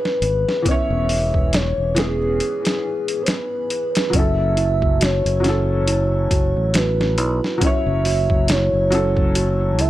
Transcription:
Already playing: felt piano E3 B3 C#4 G#4, soft synth lead B4
0.05 snare
0.22 fingered electric bass G#1, closed hi-hat
0.49 snare
0.62 felt piano E3 B3, kick, closed hi-hat
0.68 felt piano C#4 C#5, soft synth lead E5
0.90 fingered electric bass E1
1.09 open hi-hat
1.34 kick
1.53 soft synth lead C#5, snare, closed hi-hat
1.78 fingered electric bass E1
1.95 felt piano E3 B3 C#4, soft synth lead G#4, snare, closed hi-hat
1.99 felt piano G#4
2.40 closed hi-hat
2.65 snare, closed hi-hat
3.08 closed hi-hat
3.22 soft synth lead C#5
3.26 soft synth lead B4, snare, closed hi-hat
3.70 closed hi-hat
3.95 snare, closed hi-hat
4.10 fingered electric bass F#1, felt piano F#3 C#4, celesta F#4, kick, closed hi-hat
4.15 felt piano E4 A4, soft synth lead E5
4.57 celesta E4, closed hi-hat
4.82 kick
5.00 celesta F#4, soft synth lead C#5, snare, closed hi-hat
5.25 fingered electric bass F#1, closed hi-hat
5.40 felt piano F#3 C#4
5.44 felt piano E4, celesta F#4, snare, closed hi-hat
5.49 felt piano A4
5.87 celesta E4, soft synth lead C#5, closed hi-hat
6.31 fingered electric bass F#1, celesta F#4, kick, closed hi-hat
6.56 fingered electric bass A1
6.74 celesta F#4, soft synth lead B4, snare, closed hi-hat
7.01 snare
7.18 fingered electric bass B1, celesta E4, closed hi-hat
7.44 snare
7.58 felt piano F#3 C#4, kick, closed hi-hat
7.62 felt piano E4, celesta F#4, soft synth lead E5
7.67 felt piano C#5
7.86 fingered electric bass F#1
8.05 celesta F#4, open hi-hat
8.30 kick
8.48 celesta E4, soft synth lead C#5, snare, closed hi-hat
8.73 fingered electric bass F#1
8.90 felt piano F#3 C#4 E4, celesta F#4, closed hi-hat
8.95 felt piano A4
9.17 kick
9.35 celesta F#4, soft synth lead C#5, closed hi-hat
9.79 fingered electric bass C#2, celesta E4, soft synth lead E5, closed hi-hat

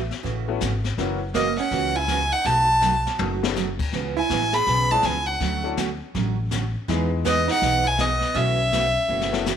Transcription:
0.11 snare
0.23 upright bass A1, steel-string acoustic guitar C#3 E3 A3 C#4 F#4, brush sweep, kick, snare
0.48 upright piano A3 B3 C#4 E4 F#4
0.61 upright bass G#1, steel-string acoustic guitar C#3 E3 A3 C#4 F#4, kick, snare, hi-hat pedal
0.84 snare
0.98 upright bass F#1, steel-string acoustic guitar C#3 E3 A#3 C#4 F#4, upright piano F#3 A#3 C#4 E4 F#4, brush sweep, kick, snare
1.34 steel-string acoustic guitar C#3 E3 A#3 C#4 F#4, hollow-body jazz guitar A#3, fiddle D#5, kick, snare, hi-hat pedal
1.57 hollow-body jazz guitar C#4, fiddle F#5, snare
1.71 upright bass C#2, steel-string acoustic guitar C#3 E3 A#3 C#4 F#4, brush sweep, kick, snare
1.96 hollow-body jazz guitar E4, fiddle G#5
2.08 steel-string acoustic guitar C#3 E3 A#3 C#4 F#4, kick, snare, hi-hat pedal
2.32 hollow-body jazz guitar D#4, fiddle F#5
2.45 upright bass B1, steel-string acoustic guitar B2 F#3 A3 D#4 F#4, hollow-body jazz guitar F#4, fiddle A5, brush sweep, kick, snare
2.81 steel-string acoustic guitar B2 F#3 A3 D#4 F#4, snare, hi-hat pedal
3.07 snare
3.18 upright bass F#1, steel-string acoustic guitar B2 F#3 A3 D#4 F#4, high tom
3.43 upright piano A3 B3 C#4 D#4 G#4, snare
3.56 steel-string acoustic guitar B2 F#3 A3 D#4 F#4, snare, hi-hat pedal
3.79 kick, crash
3.92 upright bass C#2, steel-string acoustic guitar C#3 E3 B3 C#4 G#4, brush sweep, kick, snare
4.17 hollow-body jazz guitar E4, fiddle G#5
4.30 upright bass A1, steel-string acoustic guitar C#3 E3 B3 C#4 G#4, kick, snare, hi-hat pedal
4.53 hollow-body jazz guitar G#4, fiddle B5, snare
4.66 upright bass B1, steel-string acoustic guitar C#3 E3 B3 C#4 G#4, brush sweep, kick, snare
4.91 upright piano G#3 B3 C#4 E4 G#4, hollow-body jazz guitar F#4, fiddle A5
5.03 upright bass C#2, steel-string acoustic guitar C#3 E3 B3 C#4 G#4, hollow-body jazz guitar E4, fiddle G#5, kick, snare, hi-hat pedal
5.27 hollow-body jazz guitar D4, fiddle F#5
5.40 upright bass D2, steel-string acoustic guitar D3 F#3 A3 C#4 F#4, brush sweep, kick, snare
5.64 upright piano A3 C#4 D4 E4 F#4
5.77 steel-string acoustic guitar D3 F#3 A3 C#4 F#4, kick, snare, hi-hat pedal
6.14 upright bass A1, steel-string acoustic guitar D3 F#3 A3 C#4 F#4, brush sweep, kick, snare
6.51 steel-string acoustic guitar D3 F#3 A3 C#4 F#4, kick, snare, hi-hat pedal
6.88 upright bass E2, steel-string acoustic guitar E3 G#3 B3 D#4 G#4, upright piano E3 G#3 B3 D#4 G#4, brush sweep, kick, snare
7.25 steel-string acoustic guitar E3 G#3 B3 D#4 G#4, hollow-body jazz guitar B3, fiddle D#5, kick, snare, hi-hat pedal
7.48 hollow-body jazz guitar D#4, fiddle F#5, snare
7.61 upright bass B1, steel-string acoustic guitar E3 G#3 B3 D#4 G#4, brush sweep, kick, snare
7.84 hollow-body jazz guitar E4, fiddle G#5
7.98 steel-string acoustic guitar E3 G#3 B3 D#4 G#4, hollow-body jazz guitar B3, fiddle D#5, kick, snare, hi-hat pedal
8.21 snare
8.35 upright bass B1, steel-string acoustic guitar B2 E3 A3 E4 F#4, hollow-body jazz guitar C#4, fiddle E5, brush sweep, kick, snare
8.72 steel-string acoustic guitar B2 E3 A3 E4 F#4, kick, snare, hi-hat pedal
9.09 upright bass F#1, steel-string acoustic guitar B2 E3 A3 E4 F#4
9.21 snare
9.32 upright piano A3 B3 C#4 E4 F#4, snare
9.46 steel-string acoustic guitar B2 E3 A3 E4 F#4, snare, hi-hat pedal

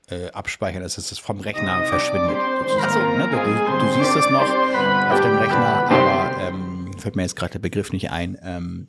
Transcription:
1.54 double bass section C2, cello section C3, french horn section D#4, oboe D#5, flute section D#5, violin section D#6
1.91 viola section G3 C4, violin section C4 G4 D6, french horn section D4, oboe D5, flute section D5
2.28 viola section G3 C4, french horn section C4, violin section C4 G4 C6, oboe C5, flute section C5
2.62 double bass section G#1, cello section G#2, french horn section C4, flute section C5, oboe C5, violin section C6
2.79 french horn section A#3, flute section A#4, oboe A#4, violin section A#5
2.97 viola section G#3 C4, violin section C4 F4
3.32 viola section G#3 C4, french horn section G#3, violin section C4 F4 G#5, oboe G#4, flute section G#4
3.66 double bass section G1, cello section G2, french horn section C4, oboe C5, flute section C5, violin section C6
4.01 viola section D#3 G3, violin section C4 G4 D6, french horn section D4, oboe D5, flute section D5
4.39 viola section D#3 G3, french horn section C4, violin section C4 G4 C6, oboe C5, flute section C5
4.74 double bass section G1, cello section G2, timpani G2, french horn section B3, oboe B4, flute section B4, violin section B5
4.82 timpani G2
4.89 timpani G2
4.96 timpani G2
5.04 timpani G2
5.11 timpani G2, viola section F3 G3, french horn section G3, violin section D4 G4 G5, oboe G4, flute section G4
5.20 timpani G2
5.28 timpani G2
5.37 timpani G2
5.45 timpani G2
5.50 timpani G2, viola section F3 G3, french horn section B3, violin section D4 G4 B5, oboe B4, flute section B4
5.62 timpani G2
5.70 timpani G2
5.79 timpani G2
5.89 double bass section C2, cello section C3, timpani C3, viola section D#3 G3, french horn section C4, violin section C4 G4 C6, flute section C5, oboe C5

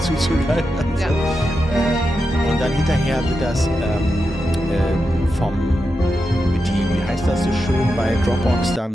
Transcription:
Already playing: detuned saw bass F1, double bass section F2, cello section C#3, synth drone A#3 C#4 F4 A#4, violin section C#5 C#6
0.03 analog synth bass F3, viola section C#4 C#5, synth pluck F4
0.18 analog synth bass F2, viola section A#3 A#4, synth pluck A#4
0.33 analog synth bass F2, synth pluck A#3, viola section C#4 C#5, taiko
0.49 analog synth bass F3, viola section A#3 A#4, taiko low-mid
0.64 analog synth bass F2, viola section C#4 C#5, synth pluck A#4
0.78 analog synth bass F2, synth pluck A#3, viola section A#3 A#4, taiko
0.94 analog synth bass F2, viola section C#4 C#5, synth pluck A#4
1.09 detuned saw bass D#1, double bass section D#2, analog synth bass D#2, synth pluck D#3, trombone section D#3 G3, cello section D#3, viola section G3 G4, french horn section A#3 G4, synth drone D#4 G4, violin section D#5 D#6, taiko
1.25 analog synth bass D#2, viola section A#3 A#4
1.40 analog synth bass D#2, viola section G3 G4, synth pluck D#4, taiko low-mid
1.56 analog synth bass D#2, synth pluck D#3, viola section A#3 A#4, taiko
1.71 analog synth bass D#2, viola section G3 G4, synth pluck G3, cello section A#3, violin section A#5 A#6
1.86 analog synth bass D#3, viola section A#3 A#4, synth pluck A#3
2.02 analog synth bass D#2, synth pluck D#3, viola section G3 G4
2.17 analog synth bass D#3, cello section G3, synth pluck A#3, viola section A#3 A#4, violin section G5 G6
2.32 analog synth bass D#2, synth pluck D#3, trombone section D#3 G3, viola section G3 G4, cello section A#3, french horn section A#3 G4, violin section A#5 A#6, taiko
2.48 analog synth bass D#3, viola section A#3 A#4, synth pluck A#3
2.63 analog synth bass D#2, viola section G3 G4, cello section G3, synth pluck D#4, violin section G5 G6
2.78 analog synth bass D#2, synth pluck D#3, viola section A#3 A#4, taiko
2.93 analog synth bass D#3, viola section G3 G4, taiko low-mid
3.08 analog synth bass D#2, viola section A#3 A#4, synth pluck D#4
3.24 analog synth bass D#2, synth pluck D#3, cello section F3, viola section G3 G4, violin section F5 F6, taiko
3.40 analog synth bass D#2, viola section A#3 A#4, synth pluck D#4
3.54 detuned saw bass E1, double bass section E2, analog synth bass E2, synth pluck C3, trombone section C3 G3, cello section E3, synth drone G3 C4 E4 C5, french horn section C4 E4, viola section E4 G4, violin section E5 E6, taiko
3.71 analog synth bass E2, viola section C4 E4
3.85 analog synth bass E2, synth pluck C4, viola section E4 G4, taiko low-mid
4.00 analog synth bass E2, synth pluck C3, viola section C4 E4, taiko
4.16 analog synth bass E2, synth pluck E3, viola section E4 G4
4.31 analog synth bass E3, synth pluck G3, viola section C4 E4
4.46 analog synth bass E2, synth pluck C3, viola section E4 G4
4.61 analog synth bass E3, synth pluck G3, viola section C4 E4
4.77 analog synth bass E2, synth pluck C3, trombone section C3 G3, french horn section C4 E4, viola section E4 G4, taiko
4.92 analog synth bass E3, synth pluck G3, viola section C4 E4
5.07 analog synth bass E2, synth pluck C4, viola section E4 G4
5.22 analog synth bass E2, synth pluck C3, viola section C4 E4, taiko
5.38 analog synth bass E3, viola section E4 G4, taiko low-mid
5.53 analog synth bass E2, synth pluck C4, viola section C4 E4
5.68 analog synth bass E2, synth pluck C3, viola section E4 G4, taiko
5.83 analog synth bass E2, synth pluck C4, viola section C4 E4
5.99 detuned saw bass F1, double bass section F2, analog synth bass F2, trombone section C3 F3, cello section C3, synth drone F3 F4, synth pluck F3, viola section G#3 F4, french horn section C4 F4, violin section C5 C6, taiko
6.16 analog synth bass F2, viola section C4 G#4
6.30 analog synth bass F2, viola section G#3 F4, synth pluck F4, taiko low-mid
6.45 analog synth bass F2, synth pluck F3, viola section C4 G#4, taiko
6.60 analog synth bass F2, cello section G3, synth pluck G#3, viola section G#3 F4, violin section G5 G6
6.76 analog synth bass F3, synth pluck C4, viola section C4 G#4
6.91 analog synth bass F2, synth pluck F3, viola section G#3 F4
7.06 analog synth bass F3, cello section F3, synth pluck C4, viola section C4 G#4, violin section F5 F6
7.21 analog synth bass F2, trombone section C3 F3, synth pluck F3, cello section G#3, viola section G#3 F4, french horn section C4 F4, violin section G#5 G#6, taiko
7.37 analog synth bass F3, synth pluck C4, viola section C4 G#4
7.52 analog synth bass F2, viola section G#3 F4, synth pluck F4
7.67 analog synth bass F2, synth pluck F3, viola section C4 G#4, taiko
7.83 analog synth bass F3, viola section G#3 F4, taiko low-mid
7.98 analog synth bass F2, viola section C4 G#4, synth pluck F4
8.13 analog synth bass F2, synth pluck F3, cello section G3, viola section G#3 F4, violin section G5 G6, taiko
8.28 analog synth bass F2, viola section C4 G#4, synth pluck F4
8.43 analog synth bass F2, trombone section C#3 F3, synth drone C#3 A#4, cello section F3, synth pluck A#3, french horn section A#3 F4, viola section C#4 F4, violin section F5 F6, taiko
8.60 analog synth bass F2, viola section A#3 C#4

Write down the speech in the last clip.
zuzugreifen und Ja. so. Äh, und dann hinterher wird das ähm, ähm, vom, wird die, wie heißt das so schön bei Dropbox dann,